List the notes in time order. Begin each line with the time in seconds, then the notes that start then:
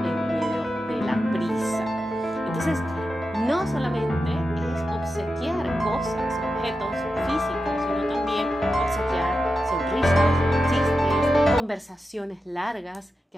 Already playing: G#2 B3 E4
0.05 B4
0.17 E4
0.29 E5
0.42 B5
0.53 E5
0.65 B4
0.76 E4
0.89 B3
1.01 G#3
1.12 A2
1.24 C4
1.37 E4
1.49 A4
1.61 C5
1.73 E5
1.86 A5
1.98 E5
2.11 A4
2.23 E4
2.36 C4
2.47 E3
2.60 F2
2.72 C4
2.85 E4
2.97 A4
3.10 C5
3.22 E5
3.34 A5
3.47 E5
3.59 D2
3.72 C4
3.85 F4
3.97 A4
4.10 E2
4.23 B3
4.36 E4
4.49 G#4
4.62 B4
4.75 E5
4.88 G#5
5.02 E5
5.15 G#4
5.27 E4
5.40 B3
5.54 B2
5.67 A1 E5
5.80 C6
5.93 E5
6.05 A4
6.18 C4 A5
6.31 C6
6.43 C4 E5
6.55 A4
6.67 A5
6.80 C6
6.92 C4 E5
7.04 A4
7.16 B1 E5
7.29 D6
7.41 E5
7.54 G#4
7.66 D4 G#5
7.78 D6
7.90 D4 E5
8.02 G#4
8.15 G#5
8.27 D6
8.38 D4 E5
8.50 G#4
8.62 C2 E5
8.73 C6
8.86 E5
8.98 A4
9.09 C4 A5
9.22 C6
9.33 C4 E5
9.45 A4
9.56 A5
9.68 C6
9.79 C4 E5
9.92 A4
10.02 F1 F2 D5
10.16 D4 C6
10.27 D5
10.40 A4
10.52 C4 A5
10.64 D4 C6
10.76 C4 D5
10.86 A4
10.98 A5
11.10 D4 C6
11.22 C4 D5
11.34 D4 A4
11.46 C2 E5